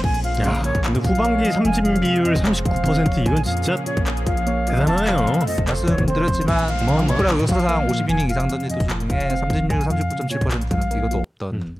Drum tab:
CC |x-----------------------------------------------|------------------------------------------------|------------------------------------------------|------------------------------------------------|
HH |---x--x--x--x--x--x--x--x--x--x--x--x-----x-----|x--x--x--x--x--x--x--x--x--x--x--x--x-----x-----|x--x--x--x--x--x--x--x--x--x--x--x--x-----x-----|x--x--x--x--x-x-x-o--x--x--x--x--x--x-----x-x-x-|
CP |------------------------x-----------------------|------------------------x-----------------------|------------------------x-----------------------|------x-----------------x-----------------------|
BD |o--------------------o--------o-----------------|---------------------o--------o-----------o-----|o--------------------o--------o-----------------|---------------------o--------o--o--------o-----|

CC |------------------------------------------------|------------------------------------------------|------------------------------------------------|
HH |x--x--x--x--x--x--x--x--x--x--x--x--x-----x-----|x--x--x--x--x--x--x--x--x--x--x--x--x-----x-----|x--x--x--x--x--x--x--x--x--x--x--x--x-----x-----|
CP |------------------------x-----------------------|------------------------x-----------------------|------------------------x-----------------------|
BD |o--------------------o--------o-----------------|---------------------o--------o-----------o-----|o--------------------o--------o-----------------|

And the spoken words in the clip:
야, 근데 후반기 삼진 비율 39% 이건 진짜 대단하네요. 말씀드렸지만 어마어마- 한국 프로야구 역사상 50이닝 이상 던진 투수 중에 삼진율 39.7%는 이것도 없던 음.